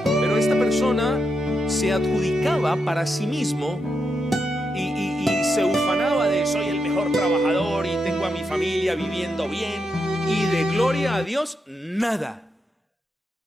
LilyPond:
<<
  \new Staff \with { instrumentName = "Steel-string acoustic guitar" } { \time 4/4 \key d \major \tempo 4 = 64 d''2. r4 | r8 fis''4 e''8 d''4. b'8~ | b'4. r2 r8 | }
  \new Staff \with { instrumentName = "Cello" } { \time 4/4 \key d \major fis'4 d'4 fis'4 e'8 d'8 | b4 d'2. | e'4 fis'8 e'8 g'2 | }
  \new Staff \with { instrumentName = "Analog synth pad" } { \time 4/4 \key d \major <d, d d'' fis''>1 | r1 | r1 | }
  \new Staff \with { instrumentName = "Steel-string acoustic guitar" } { \time 4/4 \key d \major << { <d a d' fis'>8 a4 <a d' fis'>4. fis'4 | r8 b4 <b d' fis'>4. fis'4 | r8 g4 <g b g'>4. g'4 | } \\ { d,2~ d,8 d4. | d,2~ d,8 d4. | e,2~ e,8 e4. | } >> }
>>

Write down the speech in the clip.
Pero esta persona se adjudicaba para sí mismo y, y, se ufanaba de soy el mejor trabajador y tengo a mi familia viviendo bien y de gloria a Dios, nada.